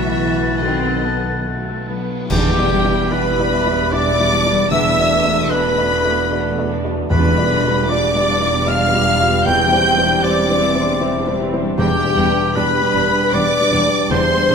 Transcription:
Already playing: B1 B2 E3 F#3 A3 B3 F#4 B4 E5 F#5 A6
0.19 F#4
0.41 A4
0.60 D#3 F#3 C4 F#4 A4 D#5
0.83 F#5
1.03 B3 A5
1.26 F#5
1.46 A3 F#4
1.69 A4
1.88 F#3 B3
2.10 B3
2.29 E1 E2 G3 B3 D4 G4 G5, concert bass drum, crash
2.50 B2 B3 E4
2.58 G3 E4 D5
2.70 G3 D4
2.84 G3 E4 D5
2.90 B3 E4
3.10 G3 D4 E4 B4 D5 B5
3.30 B3 E4 G4
3.39 G3 E4 D5
3.50 G3 D4 E5
3.66 G3 E4 D5
3.71 B3 E4 D6
3.90 G3 D4 E4 D5 E5 D6
4.10 B3 E4
4.20 G3 E4 D5
4.30 G3 D4 E4
4.46 G3 E4 D5
4.51 G3 B3 E4
4.70 E2 A3 B3 D4 E5 E6
4.90 B2 A3 B3
4.99 A3 F#4 D5
5.10 A3 B3 D4
5.24 A3 F#4 D5
5.30 A3 B3 F#4
5.50 A3 B3 D4 F#4 B4 D5 B5
5.70 A3 B3 A4
5.78 A3 F#4 D5
5.90 B3 D4 F#5
6.05 A3 F#4 D5
6.10 A3 B3 D6
6.31 A3 B3 D4 F#4 D5 F#5
6.51 A3 B3 D5
6.58 A3 F#4 D5
6.70 B3 D4 F#4
6.84 A3 F#4 D5
6.90 A3 B3
7.10 E1 E2 F3 D4 B4 B5
7.30 B2 G3 B3
7.37 G3 F4 D5
7.49 F3 G3 D4
7.64 G3 F4 D5
7.69 G3 B3 F4
7.89 F3 G3 D4 F4 D5 D6
8.09 G3 B3 G4
8.16 G3 F4 D5
8.29 F3 D4 F5
8.41 G3 F4 D5
8.47 G3 B3 D6
8.67 F3 G3 D4 F4 D5 F5 F6
8.86 G3 B3 D5
8.93 G3 F4 D5
9.05 F3 D4 F4
9.20 G3 F4 D5
9.26 G3 B3
9.45 E2 E3 C4 G5 G6
9.64 E3 G3 D4
9.72 G3 E4 C5
9.83 E3 G3 C4
9.97 G3 E4 C5
10.02 G3 D4 E4
10.22 E3 G3 C4 E4 C5 D5 D6
10.41 G3 D4 G4
10.49 G3 E4 C5
10.61 E3 C4 E5
10.75 G3 E4 C5
10.80 G3 D4 C6
11.00 E3 G3 C4 E4 C5 E5
11.19 G3 D4 C5
11.27 G3 E4 C5
11.39 E3 C4 E4
11.53 G3 E4 C5
11.58 G3 D4
11.77 E1 E2 G3 D4 G4 G5
11.96 B2
12.04 G3 D4 B4
12.16 E1 E2 G3 D4
12.30 G3 D4 B4
12.35 D4
12.54 E1 E2 G3 D4 B4 B5
12.74 G4
12.82 G3 D4 B4
12.93 E1 E2 G3 D4 D5
13.08 G3 D4 B4
13.12 B5
13.32 E1 E2 G3 D4 B4 D5 D6
13.52 B4
13.60 G3 D4 B4
13.71 E1 E2 G3 D4
13.86 G3 D4 B4
13.90 G3
14.09 E1 E2 G3 D4 C5 C6
14.29 E3
14.37 G3 D4 C5
14.49 E1 E2 G3 D4

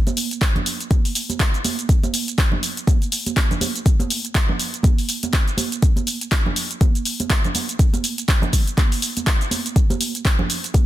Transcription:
0.07 closed hi-hat, high conga, shaker
0.17 open hi-hat, shaker
0.31 closed hi-hat, shaker
0.41 kick, clap, closed hi-hat, shaker
0.56 closed hi-hat, high conga, low conga
0.66 open hi-hat, shaker
0.81 closed hi-hat, shaker
0.91 kick, closed hi-hat, high conga, shaker
1.05 open hi-hat, shaker
1.15 open hi-hat, shaker
1.30 closed hi-hat, high conga, shaker
1.40 kick, clap, closed hi-hat, shaker
1.54 closed hi-hat, shaker
1.65 open hi-hat, high conga, shaker
1.79 closed hi-hat, shaker
1.89 kick, closed hi-hat, shaker
2.03 closed hi-hat, high conga, shaker
2.14 open hi-hat, shaker
2.28 closed hi-hat, shaker
2.38 kick, clap, closed hi-hat, shaker
2.52 high conga, low conga
2.63 open hi-hat, shaker
2.77 closed hi-hat, shaker
2.87 kick, closed hi-hat, high conga, shaker
3.02 closed hi-hat, shaker
3.12 open hi-hat, shaker
3.26 closed hi-hat, high conga, shaker
3.37 kick, clap, closed hi-hat, shaker
3.51 closed hi-hat, low conga, shaker
3.61 open hi-hat, high conga, shaker
3.76 closed hi-hat, shaker
3.86 kick, closed hi-hat, shaker
3.99 closed hi-hat, high conga, shaker
4.10 open hi-hat, shaker
4.25 closed hi-hat, shaker
4.35 kick, clap, closed hi-hat, shaker
4.49 high conga, low conga
4.60 open hi-hat, shaker
4.74 closed hi-hat, shaker
4.83 kick, closed hi-hat, high conga, shaker
4.98 open hi-hat, shaker
5.09 open hi-hat, shaker
5.23 closed hi-hat, high conga, shaker
5.33 kick, clap, closed hi-hat, shaker
5.48 closed hi-hat, shaker
5.57 open hi-hat, high conga, shaker
5.72 closed hi-hat, shaker
5.82 kick, closed hi-hat, shaker
5.96 closed hi-hat, high conga, shaker
6.07 open hi-hat, shaker
6.21 closed hi-hat, shaker
6.32 kick, clap, closed hi-hat, shaker
6.46 high conga, low conga
6.56 open hi-hat, shaker
6.71 closed hi-hat, shaker
6.81 kick, closed hi-hat, high conga, shaker
6.95 closed hi-hat, shaker
7.05 open hi-hat, shaker
7.20 closed hi-hat, high conga, shaker
7.30 kick, clap, closed hi-hat, shaker
7.44 closed hi-hat, low conga, shaker
7.55 open hi-hat, high conga, shaker
7.69 closed hi-hat, shaker
7.79 kick, closed hi-hat, shaker
7.93 closed hi-hat, high conga, shaker
8.04 open hi-hat, shaker
8.18 closed hi-hat, shaker
8.28 kick, clap, closed hi-hat, shaker
8.42 closed hi-hat, high conga, low conga
8.53 kick, open hi-hat, shaker
8.67 closed hi-hat, shaker
8.78 kick, clap, closed hi-hat, high conga, shaker
8.92 open hi-hat, shaker
9.02 open hi-hat, shaker
9.17 closed hi-hat, high conga, shaker
9.27 kick, clap, closed hi-hat, shaker
9.41 closed hi-hat, shaker
9.51 open hi-hat, high conga, shaker
9.66 closed hi-hat, shaker
9.76 kick, closed hi-hat, shaker
9.90 closed hi-hat, high conga, shaker
10.01 open hi-hat, shaker
10.15 closed hi-hat, shaker
10.25 kick, clap, closed hi-hat, shaker
10.39 high conga, low conga
10.50 open hi-hat, shaker
10.64 closed hi-hat, shaker
10.74 kick, closed hi-hat, high conga, shaker

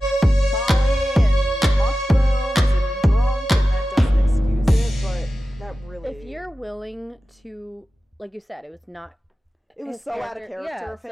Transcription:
Already playing: C#5 C#6
0.22 kick
0.69 kick, clap
1.16 kick
1.63 kick, clap
2.10 kick
2.57 kick, clap
3.04 kick
3.50 kick, clap
3.97 kick, snare, impact
4.68 kick, crash

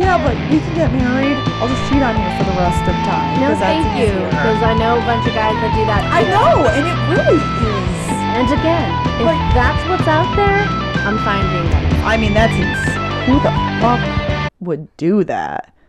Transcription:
Already playing: G4
0.03 E2 G2 D3, kick, crash
0.26 E2 G2 D3 G3, kick, crash
0.51 B1 G2 D3, snare, crash
0.75 G2 D3, crash
0.87 kick
0.99 A1 A2 E3 A3, kick, crash
1.23 A2 E3 D5, crash
1.46 A1 A2 E3, snare, crash
1.69 A2 E3 A3, crash
1.93 A1 A2 E3 A4, kick, crash
2.16 A2 E3 A3 A4, kick, crash
2.29 G4
2.40 D2 A2 E3, snare, crash
2.65 A2 E3 A4, crash
2.77 kick
2.88 E2 A2 E3 A3, kick, crash
3.12 A2 E3, crash
3.35 F#2 A2 E3, snare, crash
3.59 A2 E3 A3, crash
3.83 G2 A2 E3, kick, crash
4.06 F#2 A2 E3 A3, kick, crash
4.30 C2 A2 E3 A4, snare, crash
4.55 A2 E3, crash
4.66 B4, kick
4.77 E1 E2 B2 E3 A4, kick, crash
4.96 G4
5.01 E2 B2, crash
5.12 B4
5.25 E1 E2 B2 D5, snare, crash
5.44 B4
5.49 E2 B2 E3, crash
5.56 A#4
5.72 E1 E2 B2 A4, kick, crash
5.88 D5
5.96 E2 B2 E3, kick, crash
6.03 E5
6.19 A1 E2 B2 D5, snare, crash
6.37 B4
6.44 E2 B2, crash
6.51 E5
6.56 kick
6.65 B1 E2 G5, kick, crash
6.69 B2 E3
6.83 E5
6.92 E2 B2 D5, crash
7.11 C2 G5
7.16 E2 B2, snare, crash
7.30 E5
7.38 E2 B2 E3, crash
7.61 B1 B2 F#3 B3, kick, crash
7.85 A1 B2 F#3 B3, kick, crash
8.09 G1 G2 D3 G3 A4, snare, crash
8.34 G2 D3, crash
8.40 B4
8.46 kick
8.55 E1 E2 B2 E3 A4, kick, crash
8.72 G4
8.80 E2 B2, crash
8.90 B4
9.03 E1 E2 B2 D5, snare, crash
9.24 E2 B2 B4
9.28 E3, crash
9.41 A4
9.51 E1 E2 B2, kick, crash
9.56 A4
9.71 E2 D5
9.75 B2 E3, kick, crash
9.88 E5
9.99 A1 E2 B2 D5, snare, crash
10.18 B4
10.24 E2 B2, crash
10.33 E5, kick
10.47 B1 E2 B2 E3 G5, kick, crash
10.67 E5
10.71 E2 B2, crash
10.80 D5
10.94 C2 E2 B2 G5, snare, crash
11.11 E5
11.18 E2 B2 E3, crash
11.41 G1 G2 D3 G3, kick, crash
11.66 E2 G2 D3 G3, kick, crash
11.90 D2 D3 A3 D4, snare, crash
12.14 D3 A3 D6, crash
12.26 kick
12.37 G1 G2 D3 G3 B5, kick, crash
12.51 D6
12.61 G2 D3 A5, crash
12.74 G5
12.84 G1 G2 A5, snare, crash
12.88 D3
12.97 E5
13.10 G2 D3 G3 D5, crash
13.21 E5
13.30 G1 G2 D3 B4, kick, crash
13.45 A4
13.56 G2 D3 G3 B4, kick, crash
13.68 G4
13.80 C2 G2 D3 E4, snare, crash
13.91 G4
14.03 G2 D3 D4, crash
14.17 kick
14.29 D2 G2 D3 G3 D4, kick, crash

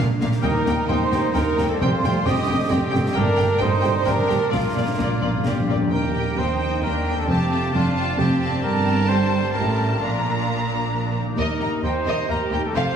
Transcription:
Already playing: A#2 A#3 D4 F4
0.21 A#1 A#2 A#3 D4 F5, snare
0.25 D#3
0.30 A#3, snare
0.34 D#4
0.39 D#3 G4 A#4 A#5, concert bass drum, crash
0.43 D#2 G3 A#3 D#4 A#4 G5
0.66 D#2 A#3 D#4 G5, snare
0.88 D#2 A#3 D#4 C5 G5 C6, concert bass drum
1.11 D#2 A#3 D#4 G5, snare
1.34 D#2 A#3 D#4 A#4 G5 A#5, concert bass drum, snare
1.58 D#2 A#3 D#4 G5, snare
1.63 F2
1.68 G3 C4 A4 A5
1.72 G4
1.80 F1 F2 A3 C4 F4 G4 C5 G5 C6, concert bass drum
2.03 F1 F2 A3 G4 G5, snare
2.25 F1 F2 A3 G4 D#5 G5 D#6, concert bass drum, snare
2.48 F1 F2 A3 G4 G5
2.70 F1 F2 C4 G4 G5, concert bass drum, snare
2.74 A3
2.91 F2 G5
2.95 F1 G2 A3 G4, snare
3.02 A#3, snare
3.07 D4
3.11 G2 G4 A#4 G5
3.16 G1 G3 A3 D4 G4 A#4 A#5, concert bass drum
3.36 G1 G2 G5, snare
3.40 A3 G4
3.59 G1 G2 D#4 C5 G5 C6, concert bass drum
3.63 A3 G4
3.82 G1 G2 A3 G4 G5, snare
4.04 G1 G2 A3 D4 G4 A#4 G5 A#5, concert bass drum, snare
4.28 G1 G2 A3 G4 G5, snare
4.34 A#2
4.39 A#3
4.43 D4
4.48 A#2 F4 D5 F5
4.52 A#1 A#2 F3 A#3 D4 F4, concert bass drum, snare
4.60 A#2
4.68 A#2
4.75 A#1 A#2 A#3 F4 D5
4.84 A#2
4.92 A#2
4.98 A#1 A#2 A#3 F4 D5, concert bass drum, snare
5.07 A#2
5.15 A#2
5.22 A#1 A#2 A#3 F4 D5
5.29 A#2
5.37 A#2
5.44 A#1 A#2 A#3 F4 G4 D5, concert bass drum, snare
5.52 A#2
5.59 A#2
5.67 A#1 A#2 A#3 F4 D5
5.74 A#2 D#3
5.78 A#2 A#3
5.83 G4
5.91 D#2 G3 A#3 G4 A#4 D#5 G5
6.12 A#3 D#5 G5
6.36 D#2 A#3 D#4 C5 D#5 G5
6.58 A#3 D#5 G5
6.81 D#2 G3 A#3 D4 A#4 D#5 G5
7.04 A#3 D#5 G5
7.11 F2
7.15 A3 A4
7.20 F4
7.24 A3 C4 G4
7.28 F1 F2 C4 F4 G4 G5 A5
7.50 F4 G5 A5
7.71 F1 F2 A3 C4 D4 F4 G5 A5
7.95 F4 G5 A5
8.17 F1 F2 A3 C4 F4 G4 G5 A5
8.40 F4 G5 A5
8.45 G2
8.50 A3
8.54 D4
8.59 G3 D4 G4 G5 A5
8.63 G1 G2 D4 A#4
9.08 G3 C5
9.53 A1 A2 G3 D4 A#4 G5 A5
9.81 A#2
9.86 A#3
9.90 D4
9.95 F4
9.99 A#1 A#2 A#3 D4 F4 F5 A#5
10.45 C4
10.68 D4
10.90 C4
11.12 A#3
11.19 D#3
11.23 A#3
11.28 D#4
11.33 G4
11.37 D#2 D#3 A#3 D#4 G4 A#4 D#5
11.60 D#2 D#4 G5 A#5
11.82 D#2 D#4 C5 D#5 G5
12.05 D#2 D#4 A#4 D#5
12.29 D#2 D#4 G4 A#4 G5 A#5
12.51 D#2 D#4 D#5 G5
12.56 F2
12.61 A3 A4
12.65 G4
12.70 F2 A4
12.74 F1 G3 F4 G4 A4 C5 F5

